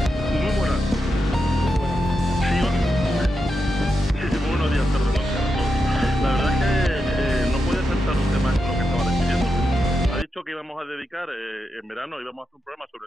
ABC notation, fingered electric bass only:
X:1
M:4/4
L:1/8
Q:1/4=141
K:Cdor
V:1 name="Fingered electric bass" clef=bass
C,,, C,,, C,,, C,,, C,,, G,,, =E,,,2 | F,,, F,,, F,,, F,,, F,,, C,, A,,, G,,, | G,,, G,,, G,,, G,,, G,,, D,, G,,,2 | C,,, C,,, C,,, C,,, C,,, G,,, C,,,2 |
C,,, C,,, C,,, C,,, C,,, G,,, G,,,2 | F,,, F,,, F,,, F,,, F,,, C,, F,,, G,,, |]